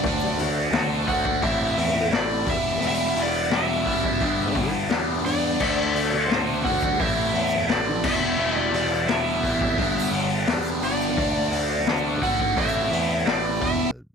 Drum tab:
CC |----------------|----------------|x-------------x-|----------------|
HH |o-o-o-o-o-o-o-o-|o-o-o-o-o-o-o-o-|--o-o-o-o-o-o---|--o-o-o-o-o-o-o-|
SD |----o-------o---|----o-------o---|----o-------o---|----o-------o---|
BD |o-----ooo-----o-|------ooo-o-----|o-----ooo-----o-|------ooo-------|

CC |----------------|
HH |o-o-o-o-o-o-o-o-|
SD |----o-------o---|
BD |o-----ooo-----o-|